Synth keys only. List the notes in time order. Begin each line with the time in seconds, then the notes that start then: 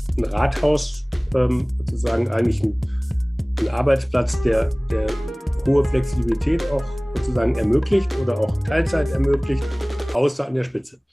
4.34 G4
4.53 G#4
4.90 G4
5.09 G#4
5.28 A#4
5.66 C5
5.85 G#4
6.03 G#4
6.41 A#4
6.60 C5
6.79 G#4
7.17 G4
7.35 F4
7.54 G4
7.92 F4
8.11 G4
8.30 G#4
8.68 A#4
8.86 G4
9.05 G4
9.43 G#4
9.62 A#4
9.81 G#4
10.00 G4